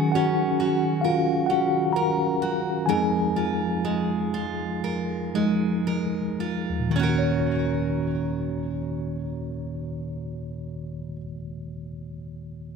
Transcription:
Already playing: tine electric piano D#3 F#3 C#4 G#4 G#5, steel-string acoustic guitar D#3 C#4 F#4 A#4
0.12 steel-string acoustic guitar C#4, tine electric piano F#4 F#5
0.60 steel-string acoustic guitar F#4
1.01 tine electric piano F4 F5, steel-string acoustic guitar A#4
1.46 steel-string acoustic guitar C#4, tine electric piano F#4 F#5
1.93 tine electric piano A#4 A#5, steel-string acoustic guitar A#4
2.42 steel-string acoustic guitar F#4
2.86 steel-string acoustic guitar F2 A#4, tine electric piano F3 G#3 D#4 G#4 G#5
3.36 steel-string acoustic guitar F4
3.85 steel-string acoustic guitar G#3
4.34 steel-string acoustic guitar F4
4.84 steel-string acoustic guitar A#4
5.34 tine electric piano F3 G#3 D#4, steel-string acoustic guitar G#3
5.87 steel-string acoustic guitar A#4
6.40 steel-string acoustic guitar F4
6.69 tine electric piano D#2
6.80 tine electric piano A#2
6.89 tine electric piano D#3, steel-string acoustic guitar D#3
6.96 tine electric piano A#3, steel-string acoustic guitar C#4 F#4
7.03 steel-string acoustic guitar A#4
7.09 tine electric piano F#4
7.19 tine electric piano C#5

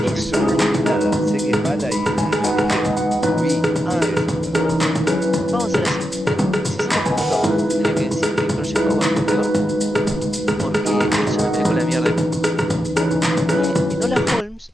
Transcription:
Already playing: tine electric piano G#3 D#4 E4 B4
0.07 log drum bass C#2, kick, shaker
0.22 shaker
0.33 tine electric piano G#3 D#4 E4 G4, cross-stick, shaker
0.41 tine electric piano G#4
0.48 log drum bass B1, shaker
0.60 kick, clap, shaker
0.74 kick, shaker
0.85 tine electric piano G#3 D#4 F#4 A#4, cross-stick, shaker
0.94 tine electric piano B4
1.01 shaker
1.12 log drum bass D#2, kick, shaker
1.27 shaker
1.39 shaker
1.53 log drum bass D#2, cross-stick, shaker
1.65 kick, shaker
1.80 log drum bass B1, shaker
1.92 tine electric piano B5, shaker
2.06 log drum bass C#2, cross-stick, shaker
2.18 log drum bass D#2, tine electric piano G#5, kick, shaker
2.32 cross-stick, shaker
2.43 tine electric piano G#3 D#4 F#4 B4 F#5, shaker
2.58 log drum bass C#2, cross-stick, shaker
2.70 log drum bass D#2, tine electric piano D#5, kick, clap, shaker
2.85 kick, shaker
2.97 log drum bass B1, tine electric piano F#5, shaker
3.11 shaker
3.22 log drum bass E2, tine electric piano E3 C#4 D#4 B4, kick, shaker
3.38 shaker
3.49 shaker
3.64 log drum bass D#2, cross-stick, shaker
3.76 kick, shaker
3.90 log drum bass E2, shaker
4.02 cross-stick, shaker
4.16 log drum bass E2, cross-stick, shaker
4.29 log drum bass C#2, kick, shaker
4.43 shaker
4.54 tine electric piano E3 C#4 D#4 A#4, cross-stick, shaker
4.69 log drum bass B1, shaker
4.81 kick, clap, shaker
4.95 kick, shaker
5.06 tine electric piano F#3 C#4 E4 B4, cross-stick, shaker
5.22 shaker
5.34 log drum bass F#2, kick, shaker
5.48 shaker
5.60 shaker
5.74 log drum bass F#2, cross-stick, shaker
5.86 kick, clap, shaker
6.01 log drum bass E2, shaker
6.12 shaker
6.27 log drum bass F#2, cross-stick, shaker
6.39 log drum bass F#3, kick, shaker
6.53 cross-stick, shaker
6.65 log drum bass F#2, shaker
6.79 cross-stick, shaker
6.91 log drum bass F#2, tine electric piano D#5 B5, kick, clap, shaker
7.06 tine electric piano B4 G#5, kick, shaker
7.18 log drum bass D#2, tine electric piano A#4 F#5, open hi-hat, shaker
7.32 tine electric piano G#4 E5, shaker
7.43 log drum bass E2, tine electric piano G#3 D#4 E4 A#4, kick, shaker
7.51 tine electric piano B4
7.59 shaker
7.70 shaker
7.85 log drum bass D#2, cross-stick, shaker
7.97 kick, shaker
8.11 log drum bass E2, shaker
8.23 cross-stick, shaker
8.38 log drum bass E2, cross-stick, shaker
8.49 log drum bass C#2, kick, shaker
8.64 shaker
8.75 tine electric piano F#3 D#4 E4 B4, cross-stick, shaker
8.81 tine electric piano G#3
8.90 log drum bass B1, shaker
9.02 kick, clap, shaker
9.16 kick, shaker
9.27 tine electric piano G#3 D#4 F#4 B4, cross-stick, shaker
9.43 shaker
9.55 log drum bass D#2, kick, shaker
9.69 shaker
9.81 shaker
9.95 log drum bass D#2, cross-stick, shaker
10.07 kick, shaker
10.22 log drum bass B1, shaker
10.33 shaker
10.48 log drum bass C#2, cross-stick, shaker
10.60 log drum bass D#2, kick, shaker
10.74 cross-stick, shaker
10.85 tine electric piano G#3 D#4 F#4 G#4, shaker
11.01 log drum bass C#2, cross-stick, shaker
11.12 log drum bass D#2, kick, clap, shaker
11.27 tine electric piano F#4 D#5, kick, shaker
11.39 log drum bass B1, tine electric piano A#4 F#5, shaker
11.53 tine electric piano F#4 D#5, shaker
11.64 log drum bass E2, tine electric piano E3 C#4 D#4 B4, kick, shaker
11.80 shaker
11.91 shaker
12.06 log drum bass D#2, cross-stick, shaker
12.18 kick, shaker
12.32 log drum bass E2, shaker
12.44 cross-stick, shaker
12.59 log drum bass E2, cross-stick, shaker
12.70 log drum bass C#2, kick, shaker
12.85 shaker
12.96 tine electric piano E3 C#4 D#4 B4, cross-stick, shaker
13.11 log drum bass B1, shaker
13.23 kick, clap, shaker
13.37 kick, shaker
13.48 tine electric piano F#3 C#4 E4 B4, cross-stick, shaker
13.64 shaker
13.76 log drum bass F#2, kick, shaker
13.90 shaker
14.02 shaker
14.16 log drum bass F#2, cross-stick, shaker
14.28 kick, clap, shaker

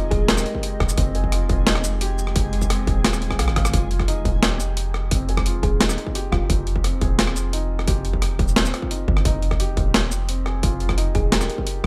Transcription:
Already playing: 808-style bass F1, analog synth pad G#3 F4 D#5 G5, synth texture G#3, felt piano C4 D#4 F4 G4 G#4
0.11 808-style bass D#1, synth pluck G#4, kick, closed hi-hat
0.28 felt piano G4, synth pluck A#4, snare, closed hi-hat
0.37 cross-stick, snare, shaker
0.46 closed hi-hat
0.55 kick
0.63 closed hi-hat
0.80 808-style bass D#1, kick, cross-stick
0.89 shaker
0.98 808-style bass F1, felt piano C4, kick, closed hi-hat
1.15 felt piano G#4, closed hi-hat
1.24 kick
1.32 felt piano F4, cross-stick, closed hi-hat
1.49 808-style bass D#1, felt piano F4, kick, closed hi-hat
1.67 felt piano D#4, snare, closed hi-hat
1.75 cross-stick
1.84 808-style bass F1, closed hi-hat, shaker
2.01 felt piano G4, closed hi-hat
2.18 shaker
2.27 cross-stick
2.36 808-style bass F1, kick, closed hi-hat
2.53 closed hi-hat
2.62 kick, shaker
2.70 felt piano C4, cross-stick, closed hi-hat
2.87 808-style bass D#1, felt piano G#4, kick, closed hi-hat
3.04 felt piano F4, cross-stick, snare, closed hi-hat
3.13 cross-stick, shaker
3.22 closed hi-hat
3.31 kick, cross-stick
3.39 808-style bass C2, felt piano F5, cross-stick, closed hi-hat
3.48 808-style bass G#1, cross-stick
3.56 felt piano F5, kick, cross-stick, closed hi-hat
3.65 cross-stick, shaker
3.73 808-style bass F1, felt piano F4, kick, closed hi-hat
3.91 felt piano F4, closed hi-hat
3.99 kick, cross-stick
4.08 felt piano D#4, closed hi-hat
4.25 808-style bass D#1, kick, closed hi-hat
4.42 felt piano G4, cross-stick, snare, closed hi-hat
4.60 808-style bass F1, closed hi-hat, shaker
4.77 closed hi-hat
4.94 cross-stick
5.11 808-style bass F1, felt piano C4, kick, closed hi-hat
5.29 felt piano G#4, closed hi-hat
5.37 kick, cross-stick
5.46 felt piano F4, closed hi-hat
5.63 808-style bass D#1, felt piano F4, synth pluck G#4, kick, closed hi-hat
5.80 felt piano D#4, snare, closed hi-hat
5.89 cross-stick, snare, shaker
5.98 closed hi-hat
6.07 kick
6.15 felt piano G4, closed hi-hat
6.32 808-style bass D#1, synth pluck F4, kick, cross-stick
6.50 808-style bass F1, kick, closed hi-hat
6.67 closed hi-hat
6.76 kick
6.84 felt piano C4, cross-stick, closed hi-hat
7.01 808-style bass D#1, felt piano G#4, kick, closed hi-hat
7.18 felt piano F4, snare, closed hi-hat
7.27 cross-stick
7.35 808-style bass F1, felt piano F4, closed hi-hat, shaker
7.53 felt piano D#4, closed hi-hat
7.79 cross-stick
7.87 808-style bass F1, felt piano G4, kick, closed hi-hat
8.05 closed hi-hat
8.13 kick
8.22 cross-stick, closed hi-hat
8.39 808-style bass D#1, kick, closed hi-hat
8.48 shaker
8.56 felt piano C4, snare, closed hi-hat
8.65 snare, shaker
8.73 felt piano F4, cross-stick, closed hi-hat
8.82 kick
8.91 felt piano D#4, closed hi-hat
9.08 808-style bass G1, kick
9.17 cross-stick
9.25 808-style bass F1, felt piano D#4, kick, closed hi-hat
9.42 closed hi-hat
9.51 kick, cross-stick
9.60 felt piano G4, closed hi-hat
9.77 808-style bass D#1, kick, closed hi-hat
9.94 cross-stick, snare, closed hi-hat
10.11 808-style bass F1, closed hi-hat, shaker
10.29 felt piano C4, closed hi-hat
10.46 felt piano G#4, cross-stick
10.63 808-style bass F1, felt piano F4, kick, closed hi-hat
10.80 felt piano F4, closed hi-hat
10.89 kick, cross-stick
10.98 felt piano D#4, closed hi-hat
11.15 808-style bass D#1, synth pluck G#4, kick, closed hi-hat
11.32 felt piano G4, synth pluck A#4, snare, closed hi-hat
11.41 cross-stick, snare, shaker
11.50 closed hi-hat
11.58 kick
11.67 closed hi-hat

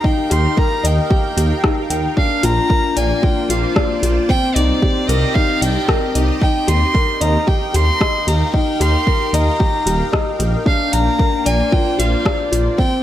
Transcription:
Already playing: analog synth pad D#4 A#4 F5 G5, felt piano G4 A#4 D#5
0.04 felt piano D#4, violin G5, kick
0.30 detuned saw bass D#2, felt piano G4, violin C6, closed hi-hat
0.56 felt piano A#4, violin A#5, kick
0.84 detuned saw bass D#2, felt piano D#5, violin G5, closed hi-hat
1.10 felt piano G4, kick
1.37 detuned saw bass D#2, felt piano G4, closed hi-hat
1.64 felt piano D#4, kick, cross-stick
1.90 detuned saw bass D#2, felt piano G5, closed hi-hat
2.17 analog synth pad A#3, felt piano D4, violin F5, kick
2.43 detuned saw bass A#1, felt piano F4, violin A#5, closed hi-hat
2.69 felt piano A#4, kick
2.76 analog synth pad F4
2.85 analog synth pad D5
2.96 detuned saw bass A#1, felt piano D5, violin G#5, closed hi-hat
3.07 analog synth pad C5
3.22 felt piano F4, violin G5, kick
3.49 detuned saw bass A#1, felt piano F4, violin F5, closed hi-hat
3.76 felt piano D5, kick, cross-stick
4.03 detuned saw bass A#1, felt piano F4, closed hi-hat
4.29 felt piano C4, analog synth pad C4, violin G5, kick
4.44 analog synth pad G4
4.55 detuned saw bass C2, felt piano D#4, violin D5, closed hi-hat
4.82 felt piano G4, kick
5.08 detuned saw bass C2, felt piano A#4, violin D#5, closed hi-hat
5.26 analog synth pad D#5
5.34 felt piano D#4, violin F5, kick
5.61 detuned saw bass C2, felt piano D#4, violin G5, closed hi-hat
5.88 felt piano A#4, kick, cross-stick
6.15 detuned saw bass C2, felt piano D#4, closed hi-hat
6.41 felt piano D#4, analog synth pad D#4, violin G5, kick
6.67 detuned saw bass D#2, felt piano G4, analog synth pad A#4, violin C6, closed hi-hat
6.93 felt piano A#4, analog synth pad G5, kick
7.10 analog synth pad F5
7.21 detuned saw bass D#2, felt piano D#5, violin A#5, closed hi-hat
7.47 felt piano G4, violin G5, kick
7.74 detuned saw bass D#2, felt piano G4, violin C6, closed hi-hat
8.00 felt piano D#5, kick, cross-stick
8.27 detuned saw bass D#2, felt piano G4, violin A#5, closed hi-hat
8.54 felt piano D#4, violin G5, kick
8.80 detuned saw bass D#2, felt piano G4, violin C6, closed hi-hat
9.07 felt piano A#4, kick
9.33 detuned saw bass D#2, felt piano D#5, violin A#5, closed hi-hat
9.60 felt piano G4, kick
9.86 detuned saw bass D#1, felt piano G4, closed hi-hat
10.12 felt piano D#5, kick, cross-stick
10.39 detuned saw bass A#1, felt piano G4, closed hi-hat
10.66 analog synth pad A#3, felt piano D4, violin F5, kick
10.92 detuned saw bass A#1, felt piano F5, violin A#5, closed hi-hat
11.18 analog synth pad F4 C5, felt piano A#4, kick
11.46 detuned saw bass A#1, felt piano D5, violin G#5, closed hi-hat
11.61 analog synth pad D5
11.72 felt piano F4, violin G5, kick
11.99 detuned saw bass A#1, felt piano F4, violin F5, closed hi-hat
12.25 felt piano D5, kick, cross-stick
12.52 detuned saw bass A#1, felt piano F4, closed hi-hat
12.78 felt piano C4, analog synth pad C4, violin G5, kick

